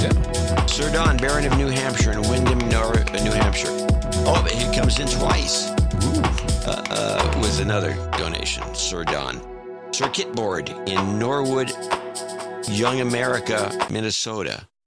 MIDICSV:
0, 0, Header, 1, 6, 480
1, 0, Start_track
1, 0, Key_signature, 3, "minor"
1, 0, Tempo, 472441
1, 110, Time_signature, 4, 2, 24, 8
1, 14104, End_track
2, 0, Start_track
2, 0, Title_t, "Ambient pad"
2, 0, Program_c, 0, 92
2, 0, Note_on_c, 0, 66, 80
2, 0, Note_on_c, 0, 71, 75
2, 0, Note_on_c, 0, 76, 79
2, 0, Note_on_c, 0, 80, 87
2, 7778, Note_off_c, 0, 66, 0
2, 7790, Note_off_c, 0, 71, 0
2, 7790, Note_off_c, 0, 76, 0
2, 7790, Note_off_c, 0, 80, 0
2, 7790, Note_on_c, 0, 66, 81
2, 8127, Note_on_c, 0, 71, 80
2, 8725, Note_on_c, 0, 76, 69
2, 8932, Note_on_c, 0, 80, 84
2, 14104, Note_off_c, 0, 66, 0
2, 14104, Note_off_c, 0, 71, 0
2, 14104, Note_off_c, 0, 76, 0
2, 14104, Note_off_c, 0, 80, 0
2, 14104, End_track
3, 0, Start_track
3, 0, Title_t, "Analog synth pad"
3, 0, Program_c, 1, 89
3, 110, Note_on_c, 1, 56, 74
3, 110, Note_on_c, 1, 66, 71
3, 110, Note_on_c, 1, 76, 84
3, 7749, Note_off_c, 1, 56, 0
3, 7749, Note_off_c, 1, 66, 0
3, 7749, Note_off_c, 1, 76, 0
3, 7790, Note_on_c, 1, 66, 66
3, 7790, Note_on_c, 1, 76, 79
3, 7791, Note_on_c, 1, 57, 72
3, 14104, Note_off_c, 1, 57, 0
3, 14104, Note_off_c, 1, 66, 0
3, 14104, Note_off_c, 1, 76, 0
3, 14104, End_track
4, 0, Start_track
4, 0, Title_t, "Wobble bass"
4, 0, Program_c, 2, 39
4, 110, Note_on_c, 2, 28, 96
4, 333, Note_off_c, 2, 28, 0
4, 350, Note_on_c, 2, 40, 96
4, 703, Note_off_c, 2, 40, 0
4, 724, Note_on_c, 2, 28, 95
4, 1053, Note_off_c, 2, 28, 0
4, 1070, Note_on_c, 2, 28, 98
4, 1183, Note_off_c, 2, 28, 0
4, 1204, Note_on_c, 2, 28, 96
4, 1533, Note_off_c, 2, 28, 0
4, 2030, Note_on_c, 2, 28, 93
4, 2253, Note_off_c, 2, 28, 0
4, 2270, Note_on_c, 2, 40, 96
4, 2623, Note_off_c, 2, 40, 0
4, 2644, Note_on_c, 2, 28, 101
4, 2973, Note_off_c, 2, 28, 0
4, 3229, Note_on_c, 2, 28, 97
4, 3453, Note_off_c, 2, 28, 0
4, 3950, Note_on_c, 2, 28, 93
4, 4173, Note_off_c, 2, 28, 0
4, 4189, Note_on_c, 2, 40, 95
4, 4542, Note_off_c, 2, 40, 0
4, 4564, Note_on_c, 2, 28, 100
4, 4893, Note_off_c, 2, 28, 0
4, 4910, Note_on_c, 2, 28, 96
4, 5023, Note_off_c, 2, 28, 0
4, 5044, Note_on_c, 2, 28, 92
4, 5373, Note_off_c, 2, 28, 0
4, 5870, Note_on_c, 2, 28, 93
4, 6093, Note_off_c, 2, 28, 0
4, 6110, Note_on_c, 2, 40, 92
4, 6463, Note_off_c, 2, 40, 0
4, 6484, Note_on_c, 2, 28, 95
4, 6813, Note_off_c, 2, 28, 0
4, 7309, Note_on_c, 2, 38, 95
4, 7533, Note_off_c, 2, 38, 0
4, 7550, Note_on_c, 2, 38, 91
4, 7773, Note_off_c, 2, 38, 0
4, 14104, End_track
5, 0, Start_track
5, 0, Title_t, "Sub drop"
5, 0, Program_c, 3, 103
5, 7790, Note_on_c, 3, 60, 64
5, 9710, Note_off_c, 3, 60, 0
5, 14104, End_track
6, 0, Start_track
6, 0, Title_t, "Drums"
6, 4, Note_on_c, 9, 42, 50
6, 106, Note_off_c, 9, 42, 0
6, 106, Note_on_c, 9, 82, 38
6, 110, Note_on_c, 9, 36, 117
6, 110, Note_on_c, 9, 42, 59
6, 208, Note_off_c, 9, 82, 0
6, 211, Note_off_c, 9, 36, 0
6, 212, Note_off_c, 9, 42, 0
6, 245, Note_on_c, 9, 42, 34
6, 346, Note_off_c, 9, 42, 0
6, 347, Note_on_c, 9, 82, 91
6, 350, Note_on_c, 9, 46, 101
6, 449, Note_off_c, 9, 82, 0
6, 451, Note_off_c, 9, 46, 0
6, 479, Note_on_c, 9, 82, 50
6, 484, Note_on_c, 9, 42, 49
6, 580, Note_off_c, 9, 82, 0
6, 586, Note_off_c, 9, 42, 0
6, 587, Note_on_c, 9, 39, 111
6, 590, Note_on_c, 9, 36, 112
6, 590, Note_on_c, 9, 42, 62
6, 594, Note_on_c, 9, 82, 38
6, 688, Note_off_c, 9, 39, 0
6, 691, Note_off_c, 9, 36, 0
6, 692, Note_off_c, 9, 42, 0
6, 695, Note_off_c, 9, 82, 0
6, 725, Note_on_c, 9, 26, 80
6, 825, Note_on_c, 9, 82, 92
6, 826, Note_off_c, 9, 26, 0
6, 830, Note_on_c, 9, 46, 110
6, 927, Note_off_c, 9, 82, 0
6, 932, Note_off_c, 9, 46, 0
6, 962, Note_on_c, 9, 82, 46
6, 965, Note_on_c, 9, 42, 52
6, 1063, Note_off_c, 9, 82, 0
6, 1066, Note_off_c, 9, 42, 0
6, 1067, Note_on_c, 9, 39, 33
6, 1070, Note_on_c, 9, 36, 113
6, 1070, Note_on_c, 9, 42, 58
6, 1072, Note_on_c, 9, 82, 34
6, 1169, Note_off_c, 9, 39, 0
6, 1171, Note_off_c, 9, 36, 0
6, 1172, Note_off_c, 9, 42, 0
6, 1173, Note_off_c, 9, 82, 0
6, 1205, Note_on_c, 9, 26, 82
6, 1205, Note_on_c, 9, 42, 34
6, 1306, Note_off_c, 9, 26, 0
6, 1306, Note_off_c, 9, 42, 0
6, 1306, Note_on_c, 9, 82, 94
6, 1310, Note_on_c, 9, 46, 104
6, 1408, Note_off_c, 9, 82, 0
6, 1412, Note_off_c, 9, 46, 0
6, 1440, Note_on_c, 9, 82, 55
6, 1445, Note_on_c, 9, 42, 49
6, 1542, Note_off_c, 9, 82, 0
6, 1546, Note_off_c, 9, 42, 0
6, 1547, Note_on_c, 9, 39, 106
6, 1550, Note_on_c, 9, 36, 121
6, 1550, Note_on_c, 9, 42, 58
6, 1551, Note_on_c, 9, 82, 38
6, 1649, Note_off_c, 9, 39, 0
6, 1651, Note_off_c, 9, 36, 0
6, 1652, Note_off_c, 9, 42, 0
6, 1653, Note_off_c, 9, 82, 0
6, 1788, Note_on_c, 9, 82, 95
6, 1790, Note_on_c, 9, 46, 106
6, 1889, Note_off_c, 9, 82, 0
6, 1892, Note_off_c, 9, 46, 0
6, 1925, Note_on_c, 9, 42, 50
6, 1925, Note_on_c, 9, 82, 45
6, 2026, Note_off_c, 9, 82, 0
6, 2027, Note_off_c, 9, 42, 0
6, 2030, Note_on_c, 9, 36, 113
6, 2031, Note_on_c, 9, 42, 60
6, 2031, Note_on_c, 9, 82, 35
6, 2131, Note_off_c, 9, 36, 0
6, 2133, Note_off_c, 9, 42, 0
6, 2133, Note_off_c, 9, 82, 0
6, 2165, Note_on_c, 9, 42, 37
6, 2267, Note_off_c, 9, 42, 0
6, 2271, Note_on_c, 9, 46, 95
6, 2273, Note_on_c, 9, 82, 82
6, 2372, Note_off_c, 9, 46, 0
6, 2374, Note_off_c, 9, 82, 0
6, 2397, Note_on_c, 9, 82, 52
6, 2405, Note_on_c, 9, 42, 51
6, 2499, Note_off_c, 9, 82, 0
6, 2505, Note_on_c, 9, 82, 40
6, 2507, Note_off_c, 9, 42, 0
6, 2507, Note_on_c, 9, 39, 113
6, 2510, Note_on_c, 9, 36, 115
6, 2510, Note_on_c, 9, 42, 65
6, 2607, Note_off_c, 9, 82, 0
6, 2609, Note_off_c, 9, 39, 0
6, 2611, Note_off_c, 9, 36, 0
6, 2612, Note_off_c, 9, 42, 0
6, 2645, Note_on_c, 9, 26, 82
6, 2747, Note_off_c, 9, 26, 0
6, 2750, Note_on_c, 9, 36, 58
6, 2751, Note_on_c, 9, 46, 104
6, 2753, Note_on_c, 9, 82, 91
6, 2851, Note_off_c, 9, 36, 0
6, 2852, Note_off_c, 9, 46, 0
6, 2854, Note_off_c, 9, 82, 0
6, 2885, Note_on_c, 9, 42, 54
6, 2886, Note_on_c, 9, 82, 45
6, 2986, Note_off_c, 9, 42, 0
6, 2988, Note_off_c, 9, 82, 0
6, 2990, Note_on_c, 9, 36, 105
6, 2990, Note_on_c, 9, 42, 62
6, 2996, Note_on_c, 9, 82, 35
6, 3091, Note_off_c, 9, 36, 0
6, 3092, Note_off_c, 9, 42, 0
6, 3097, Note_off_c, 9, 82, 0
6, 3125, Note_on_c, 9, 26, 83
6, 3125, Note_on_c, 9, 42, 35
6, 3226, Note_off_c, 9, 26, 0
6, 3226, Note_off_c, 9, 42, 0
6, 3228, Note_on_c, 9, 82, 85
6, 3230, Note_on_c, 9, 46, 104
6, 3330, Note_off_c, 9, 82, 0
6, 3331, Note_off_c, 9, 46, 0
6, 3363, Note_on_c, 9, 82, 50
6, 3365, Note_on_c, 9, 42, 50
6, 3465, Note_off_c, 9, 82, 0
6, 3466, Note_off_c, 9, 42, 0
6, 3467, Note_on_c, 9, 39, 107
6, 3470, Note_on_c, 9, 36, 117
6, 3470, Note_on_c, 9, 42, 62
6, 3471, Note_on_c, 9, 82, 36
6, 3569, Note_off_c, 9, 39, 0
6, 3571, Note_off_c, 9, 36, 0
6, 3572, Note_off_c, 9, 42, 0
6, 3572, Note_off_c, 9, 82, 0
6, 3605, Note_on_c, 9, 42, 36
6, 3706, Note_on_c, 9, 82, 77
6, 3707, Note_off_c, 9, 42, 0
6, 3711, Note_on_c, 9, 46, 99
6, 3808, Note_off_c, 9, 82, 0
6, 3812, Note_off_c, 9, 46, 0
6, 3842, Note_on_c, 9, 82, 47
6, 3845, Note_on_c, 9, 42, 51
6, 3944, Note_off_c, 9, 82, 0
6, 3947, Note_off_c, 9, 42, 0
6, 3947, Note_on_c, 9, 82, 33
6, 3950, Note_on_c, 9, 36, 114
6, 3950, Note_on_c, 9, 42, 65
6, 4049, Note_off_c, 9, 82, 0
6, 4051, Note_off_c, 9, 36, 0
6, 4052, Note_off_c, 9, 42, 0
6, 4085, Note_on_c, 9, 42, 37
6, 4186, Note_off_c, 9, 42, 0
6, 4190, Note_on_c, 9, 46, 96
6, 4191, Note_on_c, 9, 82, 81
6, 4292, Note_off_c, 9, 46, 0
6, 4293, Note_off_c, 9, 82, 0
6, 4325, Note_on_c, 9, 42, 52
6, 4326, Note_on_c, 9, 82, 46
6, 4426, Note_off_c, 9, 42, 0
6, 4427, Note_on_c, 9, 39, 117
6, 4428, Note_off_c, 9, 82, 0
6, 4429, Note_on_c, 9, 82, 38
6, 4430, Note_on_c, 9, 36, 109
6, 4430, Note_on_c, 9, 42, 66
6, 4529, Note_off_c, 9, 39, 0
6, 4531, Note_off_c, 9, 36, 0
6, 4531, Note_off_c, 9, 82, 0
6, 4532, Note_off_c, 9, 42, 0
6, 4565, Note_on_c, 9, 26, 80
6, 4666, Note_off_c, 9, 26, 0
6, 4667, Note_on_c, 9, 82, 87
6, 4670, Note_on_c, 9, 46, 102
6, 4768, Note_off_c, 9, 82, 0
6, 4772, Note_off_c, 9, 46, 0
6, 4805, Note_on_c, 9, 42, 56
6, 4808, Note_on_c, 9, 82, 45
6, 4906, Note_off_c, 9, 42, 0
6, 4907, Note_on_c, 9, 39, 33
6, 4908, Note_off_c, 9, 82, 0
6, 4908, Note_on_c, 9, 82, 38
6, 4910, Note_on_c, 9, 36, 107
6, 4910, Note_on_c, 9, 42, 65
6, 5009, Note_off_c, 9, 39, 0
6, 5009, Note_off_c, 9, 82, 0
6, 5011, Note_off_c, 9, 36, 0
6, 5012, Note_off_c, 9, 42, 0
6, 5045, Note_on_c, 9, 26, 82
6, 5045, Note_on_c, 9, 42, 35
6, 5146, Note_off_c, 9, 26, 0
6, 5146, Note_off_c, 9, 42, 0
6, 5150, Note_on_c, 9, 46, 101
6, 5159, Note_on_c, 9, 82, 84
6, 5252, Note_off_c, 9, 46, 0
6, 5261, Note_off_c, 9, 82, 0
6, 5280, Note_on_c, 9, 82, 49
6, 5285, Note_on_c, 9, 42, 52
6, 5382, Note_off_c, 9, 82, 0
6, 5386, Note_off_c, 9, 42, 0
6, 5387, Note_on_c, 9, 39, 114
6, 5389, Note_on_c, 9, 82, 36
6, 5390, Note_on_c, 9, 36, 112
6, 5390, Note_on_c, 9, 42, 63
6, 5489, Note_off_c, 9, 39, 0
6, 5491, Note_off_c, 9, 36, 0
6, 5491, Note_off_c, 9, 82, 0
6, 5492, Note_off_c, 9, 42, 0
6, 5630, Note_on_c, 9, 46, 101
6, 5631, Note_on_c, 9, 82, 86
6, 5732, Note_off_c, 9, 46, 0
6, 5732, Note_off_c, 9, 82, 0
6, 5761, Note_on_c, 9, 82, 53
6, 5764, Note_on_c, 9, 42, 52
6, 5863, Note_off_c, 9, 82, 0
6, 5866, Note_off_c, 9, 42, 0
6, 5870, Note_on_c, 9, 36, 112
6, 5870, Note_on_c, 9, 42, 66
6, 5871, Note_on_c, 9, 82, 35
6, 5971, Note_off_c, 9, 36, 0
6, 5972, Note_off_c, 9, 42, 0
6, 5972, Note_off_c, 9, 82, 0
6, 6005, Note_on_c, 9, 42, 39
6, 6106, Note_off_c, 9, 42, 0
6, 6106, Note_on_c, 9, 82, 90
6, 6110, Note_on_c, 9, 46, 95
6, 6208, Note_off_c, 9, 82, 0
6, 6211, Note_off_c, 9, 46, 0
6, 6241, Note_on_c, 9, 82, 51
6, 6244, Note_on_c, 9, 42, 55
6, 6343, Note_off_c, 9, 82, 0
6, 6346, Note_off_c, 9, 42, 0
6, 6346, Note_on_c, 9, 39, 115
6, 6349, Note_on_c, 9, 82, 36
6, 6350, Note_on_c, 9, 36, 111
6, 6350, Note_on_c, 9, 42, 69
6, 6448, Note_off_c, 9, 39, 0
6, 6451, Note_off_c, 9, 36, 0
6, 6451, Note_off_c, 9, 42, 0
6, 6451, Note_off_c, 9, 82, 0
6, 6484, Note_on_c, 9, 26, 80
6, 6484, Note_on_c, 9, 42, 38
6, 6586, Note_off_c, 9, 26, 0
6, 6586, Note_off_c, 9, 42, 0
6, 6589, Note_on_c, 9, 46, 101
6, 6590, Note_on_c, 9, 36, 57
6, 6591, Note_on_c, 9, 82, 93
6, 6691, Note_off_c, 9, 36, 0
6, 6691, Note_off_c, 9, 46, 0
6, 6693, Note_off_c, 9, 82, 0
6, 6717, Note_on_c, 9, 82, 50
6, 6724, Note_on_c, 9, 42, 57
6, 6819, Note_off_c, 9, 82, 0
6, 6825, Note_off_c, 9, 42, 0
6, 6828, Note_on_c, 9, 82, 33
6, 6830, Note_on_c, 9, 42, 66
6, 6930, Note_off_c, 9, 82, 0
6, 6931, Note_off_c, 9, 42, 0
6, 6964, Note_on_c, 9, 26, 78
6, 6964, Note_on_c, 9, 42, 36
6, 7066, Note_off_c, 9, 26, 0
6, 7066, Note_off_c, 9, 42, 0
6, 7066, Note_on_c, 9, 82, 91
6, 7070, Note_on_c, 9, 46, 100
6, 7168, Note_off_c, 9, 82, 0
6, 7171, Note_off_c, 9, 46, 0
6, 7205, Note_on_c, 9, 42, 55
6, 7210, Note_on_c, 9, 82, 52
6, 7306, Note_off_c, 9, 42, 0
6, 7307, Note_on_c, 9, 39, 116
6, 7310, Note_on_c, 9, 42, 67
6, 7312, Note_off_c, 9, 82, 0
6, 7314, Note_on_c, 9, 82, 33
6, 7409, Note_off_c, 9, 39, 0
6, 7412, Note_off_c, 9, 42, 0
6, 7415, Note_off_c, 9, 82, 0
6, 7445, Note_on_c, 9, 26, 60
6, 7445, Note_on_c, 9, 42, 39
6, 7546, Note_off_c, 9, 26, 0
6, 7546, Note_off_c, 9, 42, 0
6, 7550, Note_on_c, 9, 46, 99
6, 7552, Note_on_c, 9, 82, 92
6, 7651, Note_off_c, 9, 46, 0
6, 7654, Note_off_c, 9, 82, 0
6, 7680, Note_on_c, 9, 82, 51
6, 7685, Note_on_c, 9, 42, 55
6, 7781, Note_off_c, 9, 82, 0
6, 7786, Note_off_c, 9, 42, 0
6, 8267, Note_on_c, 9, 39, 107
6, 8369, Note_off_c, 9, 39, 0
6, 8747, Note_on_c, 9, 39, 33
6, 8849, Note_off_c, 9, 39, 0
6, 9227, Note_on_c, 9, 39, 107
6, 9328, Note_off_c, 9, 39, 0
6, 10187, Note_on_c, 9, 39, 109
6, 10289, Note_off_c, 9, 39, 0
6, 11147, Note_on_c, 9, 39, 105
6, 11249, Note_off_c, 9, 39, 0
6, 11635, Note_on_c, 9, 82, 39
6, 11737, Note_off_c, 9, 82, 0
6, 11866, Note_on_c, 9, 82, 80
6, 11968, Note_off_c, 9, 82, 0
6, 12012, Note_on_c, 9, 82, 50
6, 12100, Note_off_c, 9, 82, 0
6, 12100, Note_on_c, 9, 82, 34
6, 12107, Note_on_c, 9, 39, 109
6, 12201, Note_off_c, 9, 82, 0
6, 12209, Note_off_c, 9, 39, 0
6, 12352, Note_on_c, 9, 82, 91
6, 12453, Note_off_c, 9, 82, 0
6, 12483, Note_on_c, 9, 82, 48
6, 12584, Note_off_c, 9, 82, 0
6, 12587, Note_on_c, 9, 39, 34
6, 12590, Note_on_c, 9, 82, 36
6, 12689, Note_off_c, 9, 39, 0
6, 12692, Note_off_c, 9, 82, 0
6, 12839, Note_on_c, 9, 82, 86
6, 12940, Note_off_c, 9, 82, 0
6, 12961, Note_on_c, 9, 82, 54
6, 13063, Note_off_c, 9, 82, 0
6, 13067, Note_on_c, 9, 39, 101
6, 13078, Note_on_c, 9, 82, 36
6, 13168, Note_off_c, 9, 39, 0
6, 13179, Note_off_c, 9, 82, 0
6, 13308, Note_on_c, 9, 82, 86
6, 13410, Note_off_c, 9, 82, 0
6, 13443, Note_on_c, 9, 82, 49
6, 13545, Note_off_c, 9, 82, 0
6, 13547, Note_on_c, 9, 82, 40
6, 13649, Note_off_c, 9, 82, 0
6, 13795, Note_on_c, 9, 82, 84
6, 13896, Note_off_c, 9, 82, 0
6, 13927, Note_on_c, 9, 82, 46
6, 14027, Note_on_c, 9, 39, 102
6, 14028, Note_off_c, 9, 82, 0
6, 14031, Note_on_c, 9, 82, 37
6, 14104, Note_off_c, 9, 39, 0
6, 14104, Note_off_c, 9, 82, 0
6, 14104, End_track
0, 0, End_of_file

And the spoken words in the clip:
Yeah. Sir Don, Baron of New Hampshire in Windham, Nor- uh, New Hampshire. Oh, he comes in twice. Woo. Uh, uh, with another donation, Sir Don. Sir Kitboard in Norwood, Young America, Minnesota.